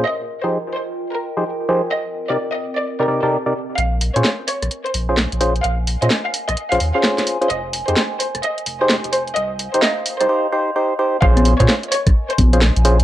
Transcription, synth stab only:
X:1
M:4/4
L:1/16
Q:"Swing 16ths" 1/4=129
K:Bbdor
V:1 name="Synth stab"
z3 [F,EGAc] z6 z [F,EGAc] z2 [F,EGAc] z | z3 [C,EGB=d] z4 z [C,EGBd] [C,EGBd] [C,EGBd] z [C,EGBd] z2 | z3 [DFAc] z6 z [DFAc] z2 [DFAc] z | z3 [DFAc] z4 z [DFAc] z [DFAc]4 [DFAc] |
z3 [EGAc] z6 z [EGAc] z4 | z3 [EGc] z3 [EGc] [EGc] z [EGc] z [EGc] z [EGc] z | [DFAc]3 [DFAc] z6 z [DFAc] z2 [DFAc] z |]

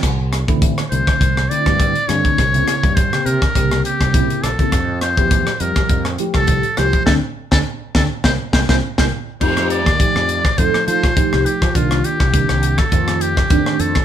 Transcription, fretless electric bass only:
X:1
M:4/4
L:1/16
Q:"Swing 16ths" 1/4=102
K:Cmix
V:1 name="Fretless electric bass" clef=bass
C,,3 A,,,2 z C,, z C,,2 z G,,2 z G,, z | C,,2 z G,,2 z C, z C,,2 z C,,2 z B,,, z | F,,3 E,,2 z F,, z F,,2 z C,,2 z C,, z | D,, z2 D,, z2 D,, z C,, z C,, C,, z C,, z2 |
[K:Fmix] F,,3 E,, z F,,2 z F,, z F,2 z C,, z F, | C,,2 z C,,2 C,,2 z F,,4 F,, z F,, z |]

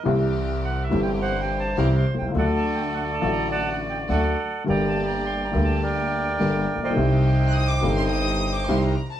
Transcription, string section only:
X:1
M:4/4
L:1/8
Q:1/4=104
K:Cdor
V:1 name="String section"
[C=EG]3 [CEG]3 [CEG] z | [A,D^F]3 [A,DF]3 [A,DF] z | [B,DG]3 [B,DG]3 [B,DG] z | [CEG]3 [CEG]3 [CEG] z |]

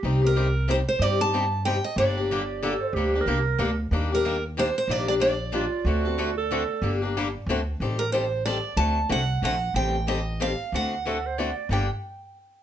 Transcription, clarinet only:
X:1
M:3/4
L:1/16
Q:"Swing" 1/4=185
K:Gm
V:1 name="Clarinet"
z12 | z12 | z4 G4 A4 | G3 B8 z |
z12 | z8 F4 | ^F6 A6- | A2 z8 z2 |
z12 | z12 | z12 | z4 A2 c2 d4 |
d2 z8 z2 |]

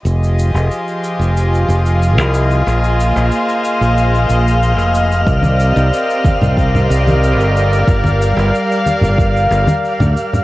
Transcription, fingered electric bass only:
X:1
M:4/4
L:1/16
Q:1/4=92
K:Fdor
V:1 name="Fingered electric bass" clef=bass
F,,,3 F,,, z3 F,,,3 F,,,3 C,,3 | B,,,3 B,,, z3 B,,,3 B,,,3 F,,,3 | C,,3 C,, z3 C,,3 C,,3 G,,,3 | G,,,3 G,,, z3 G,,,3 G,,, z2 D,, z2 |]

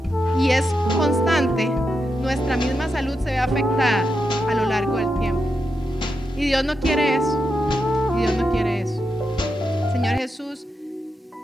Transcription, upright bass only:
X:1
M:4/4
L:1/8
Q:"Swing" 1/4=71
K:F
V:1 name="Upright bass" clef=bass
F,,3 C, C,,3 _A,,, | A,,,4 ^E,,,4 | D,,2 C,,2 A,,,2 G,,2 |]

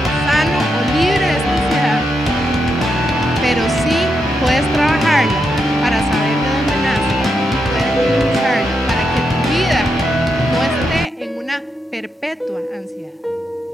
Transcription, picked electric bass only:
X:1
M:4/4
L:1/8
Q:1/4=108
K:Em
V:1 name="Picked electric bass" clef=bass
D,, D,, A,, D,, D,, C,, D, D,, | E,,, E,,, B,,, E,,, E,,, D,, E,, ^C,, | D,, D,, A,, D,, D,, C,, D, D,, | C,, C,, G,, C,, C,, A,,, C, C,, |
E,,, E,,, B,,, E,,, E,,, D,, E,, E,,, |]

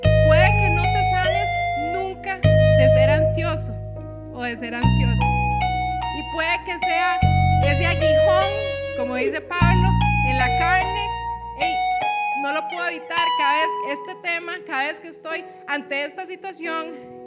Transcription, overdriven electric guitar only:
X:1
M:6/8
L:1/8
Q:3/8=50
K:G#dor
V:1 name="Overdriven electric guitar"
d g f e2 z | d4 z2 | a g f a2 f | f c d c2 z |
a g f a2 f | g2 z b2 z |]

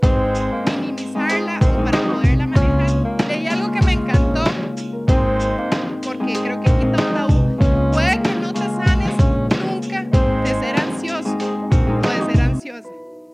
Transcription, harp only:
X:1
M:4/4
L:1/16
Q:"Swing 16ths" 1/4=95
K:Abmix
V:1 name="Harp"
[A,,A,CE]6 z [A,,A,CE]4 [A,,A,CE]4 z | [D,A,B,F]6 [D,A,B,F]2 [D,A,B,F]6 z2 | [A,,A,CE]6 z [A,,A,CE]4 [A,,A,CE]4 z | [D,A,B,F]6 [D,A,B,F]2 [D,A,B,F]6 z2 |
[A,,A,CE]6 z [A,,A,CE]4 [A,,A,CE]4 z |]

